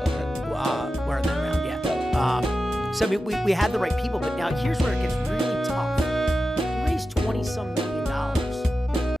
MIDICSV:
0, 0, Header, 1, 6, 480
1, 0, Start_track
1, 0, Key_signature, 5, "major"
1, 0, Tempo, 592300
1, 50, Time_signature, 4, 2, 24, 8
1, 7426, End_track
2, 0, Start_track
2, 0, Title_t, "Tine electric piano"
2, 0, Program_c, 0, 4
2, 49, Note_on_c, 0, 49, 58
2, 50, Note_on_c, 0, 59, 66
2, 51, Note_on_c, 0, 64, 59
2, 54, Note_on_c, 0, 68, 55
2, 54, Note_on_c, 0, 73, 77
2, 302, Note_off_c, 0, 59, 0
2, 303, Note_off_c, 0, 64, 0
2, 304, Note_off_c, 0, 68, 0
2, 304, Note_off_c, 0, 73, 0
2, 530, Note_on_c, 0, 59, 68
2, 530, Note_on_c, 0, 64, 55
2, 532, Note_on_c, 0, 68, 60
2, 534, Note_on_c, 0, 73, 64
2, 737, Note_off_c, 0, 49, 0
2, 782, Note_off_c, 0, 59, 0
2, 782, Note_off_c, 0, 64, 0
2, 783, Note_off_c, 0, 68, 0
2, 784, Note_off_c, 0, 73, 0
2, 1013, Note_on_c, 0, 59, 65
2, 1015, Note_on_c, 0, 52, 58
2, 1015, Note_on_c, 0, 68, 58
2, 1018, Note_on_c, 0, 73, 70
2, 1264, Note_off_c, 0, 59, 0
2, 1265, Note_off_c, 0, 52, 0
2, 1265, Note_off_c, 0, 68, 0
2, 1266, Note_off_c, 0, 73, 0
2, 1488, Note_on_c, 0, 59, 65
2, 1488, Note_on_c, 0, 64, 60
2, 1489, Note_on_c, 0, 68, 60
2, 1493, Note_on_c, 0, 73, 67
2, 1719, Note_off_c, 0, 59, 0
2, 1729, Note_off_c, 0, 64, 0
2, 1729, Note_on_c, 0, 59, 69
2, 1729, Note_on_c, 0, 66, 58
2, 1730, Note_off_c, 0, 68, 0
2, 1732, Note_off_c, 0, 73, 0
2, 1732, Note_on_c, 0, 47, 57
2, 1735, Note_on_c, 0, 70, 62
2, 1736, Note_on_c, 0, 74, 58
2, 1786, Note_off_c, 0, 74, 0
2, 1786, Note_on_c, 0, 75, 76
2, 2306, Note_off_c, 0, 59, 0
2, 2306, Note_off_c, 0, 66, 0
2, 2309, Note_off_c, 0, 70, 0
2, 2334, Note_off_c, 0, 75, 0
2, 2419, Note_off_c, 0, 47, 0
2, 2449, Note_on_c, 0, 59, 63
2, 2450, Note_on_c, 0, 66, 58
2, 2450, Note_on_c, 0, 70, 62
2, 2452, Note_on_c, 0, 75, 75
2, 2702, Note_off_c, 0, 59, 0
2, 2703, Note_off_c, 0, 66, 0
2, 2703, Note_off_c, 0, 70, 0
2, 2703, Note_off_c, 0, 75, 0
2, 2931, Note_on_c, 0, 59, 59
2, 2932, Note_on_c, 0, 70, 58
2, 2933, Note_on_c, 0, 66, 58
2, 2934, Note_on_c, 0, 75, 71
2, 3183, Note_off_c, 0, 59, 0
2, 3184, Note_off_c, 0, 66, 0
2, 3184, Note_off_c, 0, 70, 0
2, 3185, Note_off_c, 0, 75, 0
2, 3403, Note_on_c, 0, 59, 61
2, 3405, Note_on_c, 0, 66, 59
2, 3407, Note_on_c, 0, 75, 76
2, 3408, Note_on_c, 0, 70, 59
2, 3659, Note_off_c, 0, 59, 0
2, 3660, Note_off_c, 0, 66, 0
2, 3661, Note_off_c, 0, 75, 0
2, 3662, Note_off_c, 0, 70, 0
2, 3889, Note_on_c, 0, 70, 65
2, 3890, Note_on_c, 0, 47, 57
2, 3890, Note_on_c, 0, 59, 69
2, 3890, Note_on_c, 0, 66, 63
2, 3895, Note_on_c, 0, 75, 76
2, 4142, Note_off_c, 0, 70, 0
2, 4143, Note_off_c, 0, 59, 0
2, 4143, Note_off_c, 0, 66, 0
2, 4145, Note_off_c, 0, 75, 0
2, 4365, Note_on_c, 0, 70, 59
2, 4366, Note_on_c, 0, 59, 72
2, 4368, Note_on_c, 0, 66, 62
2, 4370, Note_on_c, 0, 75, 68
2, 4578, Note_off_c, 0, 47, 0
2, 4620, Note_off_c, 0, 70, 0
2, 4621, Note_off_c, 0, 59, 0
2, 4622, Note_off_c, 0, 66, 0
2, 4623, Note_off_c, 0, 75, 0
2, 4840, Note_on_c, 0, 59, 71
2, 4843, Note_on_c, 0, 66, 59
2, 4845, Note_on_c, 0, 70, 61
2, 4846, Note_on_c, 0, 75, 77
2, 5098, Note_off_c, 0, 59, 0
2, 5099, Note_off_c, 0, 66, 0
2, 5100, Note_off_c, 0, 70, 0
2, 5101, Note_off_c, 0, 75, 0
2, 5322, Note_on_c, 0, 59, 64
2, 5323, Note_on_c, 0, 66, 57
2, 5327, Note_on_c, 0, 70, 62
2, 5328, Note_on_c, 0, 75, 72
2, 5579, Note_off_c, 0, 59, 0
2, 5579, Note_off_c, 0, 66, 0
2, 5581, Note_off_c, 0, 70, 0
2, 5582, Note_off_c, 0, 75, 0
2, 5802, Note_on_c, 0, 59, 86
2, 5804, Note_on_c, 0, 66, 78
2, 5806, Note_on_c, 0, 44, 69
2, 5806, Note_on_c, 0, 68, 81
2, 5808, Note_on_c, 0, 75, 91
2, 6059, Note_off_c, 0, 59, 0
2, 6060, Note_off_c, 0, 66, 0
2, 6060, Note_off_c, 0, 68, 0
2, 6062, Note_off_c, 0, 75, 0
2, 6288, Note_on_c, 0, 59, 66
2, 6292, Note_on_c, 0, 66, 56
2, 6293, Note_on_c, 0, 75, 77
2, 6294, Note_on_c, 0, 68, 59
2, 6496, Note_off_c, 0, 44, 0
2, 6542, Note_off_c, 0, 59, 0
2, 6543, Note_off_c, 0, 66, 0
2, 6544, Note_off_c, 0, 68, 0
2, 6544, Note_off_c, 0, 75, 0
2, 6763, Note_on_c, 0, 59, 62
2, 6764, Note_on_c, 0, 68, 62
2, 6765, Note_on_c, 0, 66, 61
2, 6767, Note_on_c, 0, 75, 74
2, 7019, Note_off_c, 0, 59, 0
2, 7019, Note_off_c, 0, 68, 0
2, 7020, Note_off_c, 0, 66, 0
2, 7021, Note_off_c, 0, 75, 0
2, 7241, Note_on_c, 0, 59, 73
2, 7241, Note_on_c, 0, 66, 55
2, 7243, Note_on_c, 0, 68, 61
2, 7243, Note_on_c, 0, 75, 72
2, 7426, Note_off_c, 0, 59, 0
2, 7426, Note_off_c, 0, 66, 0
2, 7426, Note_off_c, 0, 68, 0
2, 7426, Note_off_c, 0, 75, 0
2, 7426, End_track
3, 0, Start_track
3, 0, Title_t, "Tenor saxophone"
3, 0, Program_c, 1, 66
3, 80, Note_on_c, 1, 59, 76
3, 356, Note_on_c, 1, 64, 65
3, 368, Note_off_c, 1, 59, 0
3, 438, Note_on_c, 1, 63, 88
3, 450, Note_off_c, 1, 64, 0
3, 794, Note_on_c, 1, 61, 73
3, 806, Note_off_c, 1, 63, 0
3, 1022, Note_off_c, 1, 61, 0
3, 1031, Note_on_c, 1, 63, 87
3, 1509, Note_on_c, 1, 66, 87
3, 1521, Note_off_c, 1, 63, 0
3, 1988, Note_on_c, 1, 68, 86
3, 2000, Note_off_c, 1, 66, 0
3, 2479, Note_off_c, 1, 68, 0
3, 2697, Note_on_c, 1, 66, 81
3, 2803, Note_off_c, 1, 66, 0
3, 2939, Note_on_c, 1, 59, 93
3, 3383, Note_off_c, 1, 59, 0
3, 3419, Note_on_c, 1, 61, 78
3, 3638, Note_off_c, 1, 61, 0
3, 3657, Note_on_c, 1, 59, 74
3, 3878, Note_off_c, 1, 59, 0
3, 3895, Note_on_c, 1, 59, 84
3, 4268, Note_on_c, 1, 63, 96
3, 4280, Note_off_c, 1, 59, 0
3, 4617, Note_on_c, 1, 61, 83
3, 4629, Note_off_c, 1, 63, 0
3, 4854, Note_off_c, 1, 61, 0
3, 4874, Note_on_c, 1, 63, 98
3, 5355, Note_on_c, 1, 66, 93
3, 5367, Note_off_c, 1, 63, 0
3, 5703, Note_off_c, 1, 66, 0
3, 6056, Note_on_c, 1, 59, 70
3, 6289, Note_on_c, 1, 63, 84
3, 6301, Note_off_c, 1, 59, 0
3, 6526, Note_on_c, 1, 61, 70
3, 6538, Note_off_c, 1, 63, 0
3, 6767, Note_on_c, 1, 59, 82
3, 6779, Note_off_c, 1, 61, 0
3, 7191, Note_off_c, 1, 59, 0
3, 7197, Note_on_c, 1, 62, 63
3, 7249, Note_on_c, 1, 63, 94
3, 7261, Note_off_c, 1, 62, 0
3, 7426, Note_off_c, 1, 63, 0
3, 7426, End_track
4, 0, Start_track
4, 0, Title_t, "Upright bass"
4, 0, Program_c, 2, 32
4, 46, Note_on_c, 2, 37, 92
4, 230, Note_off_c, 2, 37, 0
4, 285, Note_on_c, 2, 32, 81
4, 470, Note_off_c, 2, 32, 0
4, 764, Note_on_c, 2, 35, 70
4, 1132, Note_off_c, 2, 35, 0
4, 1243, Note_on_c, 2, 37, 80
4, 1428, Note_off_c, 2, 37, 0
4, 1487, Note_on_c, 2, 37, 75
4, 1671, Note_off_c, 2, 37, 0
4, 1725, Note_on_c, 2, 35, 98
4, 1909, Note_off_c, 2, 35, 0
4, 1971, Note_on_c, 2, 35, 98
4, 2207, Note_on_c, 2, 30, 76
4, 2219, Note_off_c, 2, 35, 0
4, 2391, Note_off_c, 2, 30, 0
4, 2688, Note_on_c, 2, 34, 81
4, 3054, Note_off_c, 2, 34, 0
4, 3166, Note_on_c, 2, 35, 82
4, 3533, Note_off_c, 2, 35, 0
4, 3648, Note_on_c, 2, 34, 89
4, 3832, Note_off_c, 2, 34, 0
4, 3885, Note_on_c, 2, 35, 94
4, 4070, Note_off_c, 2, 35, 0
4, 4125, Note_on_c, 2, 30, 77
4, 4310, Note_off_c, 2, 30, 0
4, 4610, Note_on_c, 2, 34, 80
4, 4976, Note_off_c, 2, 34, 0
4, 5087, Note_on_c, 2, 35, 85
4, 5271, Note_off_c, 2, 35, 0
4, 5317, Note_on_c, 2, 35, 80
4, 5505, Note_off_c, 2, 35, 0
4, 5565, Note_on_c, 2, 31, 82
4, 5750, Note_off_c, 2, 31, 0
4, 5808, Note_on_c, 2, 32, 104
4, 5992, Note_off_c, 2, 32, 0
4, 6045, Note_on_c, 2, 39, 73
4, 6230, Note_off_c, 2, 39, 0
4, 6528, Note_on_c, 2, 32, 76
4, 6894, Note_off_c, 2, 32, 0
4, 7007, Note_on_c, 2, 35, 82
4, 7373, Note_off_c, 2, 35, 0
4, 7426, End_track
5, 0, Start_track
5, 0, Title_t, "Muted upright bass strokes"
5, 646, Note_on_c, 9, 29, 41
5, 727, Note_off_c, 9, 29, 0
5, 2568, Note_on_c, 9, 29, 37
5, 2649, Note_off_c, 9, 29, 0
5, 4488, Note_on_c, 9, 29, 41
5, 4569, Note_off_c, 9, 29, 0
5, 6406, Note_on_c, 9, 29, 38
5, 6487, Note_off_c, 9, 29, 0
5, 7426, End_track
6, 0, Start_track
6, 0, Title_t, "Drums"
6, 47, Note_on_c, 9, 36, 109
6, 47, Note_on_c, 9, 42, 70
6, 54, Note_on_c, 9, 38, 88
6, 128, Note_off_c, 9, 36, 0
6, 128, Note_off_c, 9, 42, 0
6, 135, Note_off_c, 9, 38, 0
6, 284, Note_on_c, 9, 42, 61
6, 365, Note_off_c, 9, 42, 0
6, 523, Note_on_c, 9, 42, 87
6, 532, Note_on_c, 9, 38, 96
6, 604, Note_off_c, 9, 42, 0
6, 613, Note_off_c, 9, 38, 0
6, 762, Note_on_c, 9, 42, 56
6, 843, Note_off_c, 9, 42, 0
6, 1000, Note_on_c, 9, 42, 88
6, 1006, Note_on_c, 9, 36, 86
6, 1016, Note_on_c, 9, 38, 116
6, 1081, Note_off_c, 9, 42, 0
6, 1087, Note_off_c, 9, 36, 0
6, 1097, Note_off_c, 9, 38, 0
6, 1238, Note_on_c, 9, 42, 67
6, 1246, Note_on_c, 9, 36, 79
6, 1319, Note_off_c, 9, 42, 0
6, 1327, Note_off_c, 9, 36, 0
6, 1486, Note_on_c, 9, 42, 77
6, 1497, Note_on_c, 9, 38, 97
6, 1567, Note_off_c, 9, 42, 0
6, 1578, Note_off_c, 9, 38, 0
6, 1618, Note_on_c, 9, 38, 33
6, 1699, Note_off_c, 9, 38, 0
6, 1728, Note_on_c, 9, 36, 94
6, 1729, Note_on_c, 9, 42, 62
6, 1809, Note_off_c, 9, 36, 0
6, 1810, Note_off_c, 9, 42, 0
6, 1851, Note_on_c, 9, 42, 39
6, 1932, Note_off_c, 9, 42, 0
6, 1964, Note_on_c, 9, 42, 70
6, 1971, Note_on_c, 9, 38, 87
6, 2045, Note_off_c, 9, 42, 0
6, 2052, Note_off_c, 9, 38, 0
6, 2204, Note_on_c, 9, 42, 55
6, 2285, Note_off_c, 9, 42, 0
6, 2445, Note_on_c, 9, 42, 87
6, 2454, Note_on_c, 9, 38, 106
6, 2526, Note_off_c, 9, 42, 0
6, 2535, Note_off_c, 9, 38, 0
6, 2683, Note_on_c, 9, 42, 54
6, 2764, Note_off_c, 9, 42, 0
6, 2922, Note_on_c, 9, 42, 86
6, 2928, Note_on_c, 9, 36, 88
6, 2938, Note_on_c, 9, 38, 109
6, 3003, Note_off_c, 9, 42, 0
6, 3009, Note_off_c, 9, 36, 0
6, 3019, Note_off_c, 9, 38, 0
6, 3160, Note_on_c, 9, 42, 69
6, 3166, Note_on_c, 9, 36, 72
6, 3241, Note_off_c, 9, 42, 0
6, 3248, Note_off_c, 9, 36, 0
6, 3416, Note_on_c, 9, 38, 50
6, 3497, Note_off_c, 9, 38, 0
6, 3649, Note_on_c, 9, 45, 78
6, 3730, Note_off_c, 9, 45, 0
6, 3767, Note_on_c, 9, 43, 72
6, 3848, Note_off_c, 9, 43, 0
6, 3888, Note_on_c, 9, 49, 76
6, 3889, Note_on_c, 9, 36, 103
6, 3895, Note_on_c, 9, 38, 91
6, 3969, Note_off_c, 9, 49, 0
6, 3970, Note_off_c, 9, 36, 0
6, 3976, Note_off_c, 9, 38, 0
6, 4127, Note_on_c, 9, 42, 57
6, 4208, Note_off_c, 9, 42, 0
6, 4252, Note_on_c, 9, 42, 46
6, 4333, Note_off_c, 9, 42, 0
6, 4370, Note_on_c, 9, 42, 83
6, 4378, Note_on_c, 9, 38, 102
6, 4451, Note_off_c, 9, 42, 0
6, 4459, Note_off_c, 9, 38, 0
6, 4606, Note_on_c, 9, 42, 62
6, 4687, Note_off_c, 9, 42, 0
6, 4846, Note_on_c, 9, 42, 87
6, 4849, Note_on_c, 9, 36, 90
6, 4861, Note_on_c, 9, 38, 109
6, 4927, Note_off_c, 9, 42, 0
6, 4930, Note_off_c, 9, 36, 0
6, 4942, Note_off_c, 9, 38, 0
6, 5083, Note_on_c, 9, 42, 76
6, 5088, Note_on_c, 9, 36, 79
6, 5165, Note_off_c, 9, 42, 0
6, 5169, Note_off_c, 9, 36, 0
6, 5325, Note_on_c, 9, 42, 85
6, 5336, Note_on_c, 9, 38, 104
6, 5406, Note_off_c, 9, 42, 0
6, 5417, Note_off_c, 9, 38, 0
6, 5567, Note_on_c, 9, 36, 77
6, 5569, Note_on_c, 9, 42, 63
6, 5648, Note_off_c, 9, 36, 0
6, 5650, Note_off_c, 9, 42, 0
6, 5807, Note_on_c, 9, 42, 74
6, 5809, Note_on_c, 9, 36, 107
6, 5814, Note_on_c, 9, 38, 92
6, 5888, Note_off_c, 9, 42, 0
6, 5890, Note_off_c, 9, 36, 0
6, 5895, Note_off_c, 9, 38, 0
6, 6049, Note_on_c, 9, 42, 58
6, 6130, Note_off_c, 9, 42, 0
6, 6292, Note_on_c, 9, 42, 92
6, 6301, Note_on_c, 9, 38, 98
6, 6373, Note_off_c, 9, 42, 0
6, 6382, Note_off_c, 9, 38, 0
6, 6528, Note_on_c, 9, 42, 53
6, 6609, Note_off_c, 9, 42, 0
6, 6767, Note_on_c, 9, 42, 89
6, 6769, Note_on_c, 9, 36, 87
6, 6783, Note_on_c, 9, 38, 113
6, 6848, Note_off_c, 9, 42, 0
6, 6850, Note_off_c, 9, 36, 0
6, 6864, Note_off_c, 9, 38, 0
6, 7006, Note_on_c, 9, 42, 72
6, 7008, Note_on_c, 9, 36, 78
6, 7087, Note_off_c, 9, 42, 0
6, 7089, Note_off_c, 9, 36, 0
6, 7247, Note_on_c, 9, 42, 78
6, 7259, Note_on_c, 9, 38, 110
6, 7328, Note_off_c, 9, 42, 0
6, 7340, Note_off_c, 9, 38, 0
6, 7426, End_track
0, 0, End_of_file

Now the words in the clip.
Okay. Uh, were in that round. Yeah. Got it. Um, so I mean, we we had the right people, but now here's where it gets really tough. You raise twenty some million dollars.